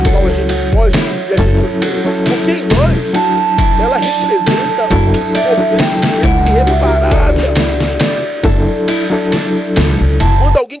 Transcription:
<<
  \new Staff \with { instrumentName = "Vibraphone" } { \time 4/4 \key d \major \tempo 4 = 68 cis''2. r8 a''8~ | a''2 e''8 g''8 fis''8 e''8 | d''2. r8 a''8 | }
  \new Staff \with { instrumentName = "Nylon-string guitar" } { \time 4/4 \key d \major a'16 r16 fis'16 r16 e'8 a'16 r16 fis'16 r16 e'8 a'16 r16 fis'16 r16 | e'8 d''16 r16 a'16 r16 e'8 d''16 r16 a'16 r16 e'8 d''16 r16 | a'16 r16 e'8 d''16 r16 a'16 r16 e'8 d''16 r16 a'16 r16 e'8 | }
  \new Staff \with { instrumentName = "Reed electric piano" } { \time 4/4 \key d \major <fis cis' e' fis'>4. <fis cis' e' a'>8. <fis cis' e' a'>4~ <fis cis' e' a'>16 <fis d' e'>8~ | <fis d' e'>4. <fis d' e' a'>8. <fis d' e' a'>4~ <fis d' e' a'>16 <d' e' fis' g'>8~ | <d' e' fis' g'>4. <fis d' e' a'>8. <fis d' e' a'>4~ <fis d' e' a'>16 r8 | }
  \new Staff \with { instrumentName = "Upright bass" } { \clef bass \time 4/4 \key d \major cis,4 r8 fis,,16 r4 r16 e,,16 r8. | r4. fis,,16 r4 r16 cis,4~ | cis,4 r8 fis,,16 r4 r16 cis,16 cis,16 fis,,8 | }
  \new DrumStaff \with { instrumentName = "Drums" } \drummode { \time 4/4 <bd cymr>8 cymr16 bd16 <cymr sn>8 <bd cymr>8 cymr8 <cymr sn>8 <cymr sn>8 cymr8 | <bd cymr>8 hho8 <cymr sn>8 <bd cymr>16 cymr16 cymr8 <cymr sn>16 <cymr sn>16 <bd cymr>16 cymr16 cymr8 | <bd cymr>16 sn16 <cymr sn>16 sn16 <cymr sn>8 <bd cymr>8 cymr8 <cymr sn>8 <cymr sn>8 cymr8 | }
>>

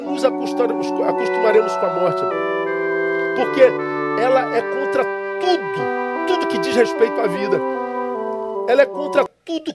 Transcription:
<<
  \new Staff \with { instrumentName = "Flute section" } { \time 12/8 \key g \major \tempo 4. = 51 fis''8 g''8 a''2 b''4. d'''4. | b''1~ b''4. b''8 | }
  \new Staff \with { instrumentName = "Oboe" } { \time 12/8 \key g \major r4. b'8 e''4 d''8 c''4 b'8 a'4 | g'1~ g'8 r4. | }
  \new Staff \with { instrumentName = "Clarinet" } { \time 12/8 \key g \major d'4. fis'4. g'4. fis'4 r8 | g'1~ g'4. r8 | }
  \new Staff \with { instrumentName = "Bassoon" } { \clef bass \time 12/8 \key g \major fis2. e4. d4. | g4. b8 e'4 d'8 c'8 b8 a8 g8 fis8 | }
>>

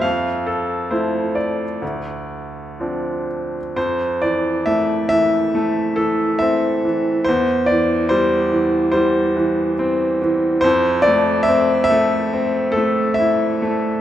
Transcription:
<<
  \new Staff \with { instrumentName = "Grand piano" } { \time 4/4 \key f \major \tempo 4 = 70 f''8 a'8 c''8 d''2 r8 | c''8 d''8 e''8 e''4 a'8 e''4 | c''8 d''8 c''4 c''4 r4 | c''8 d''8 e''8 e''4 a'8 e''4 | }
  \new Staff \with { instrumentName = "Grand piano" } { \clef bass \time 4/4 \key f \major f,4 <f a e'>4 d,4 <f c' d'>4 | f,8 e8 a8 e8 a8 e8 c'8 e8 | e,8 e8 g8 e8 g8 e8 c'8 e8 | f,8 a8 c'8 a8 c'8 a8 e'8 a8 | }
>>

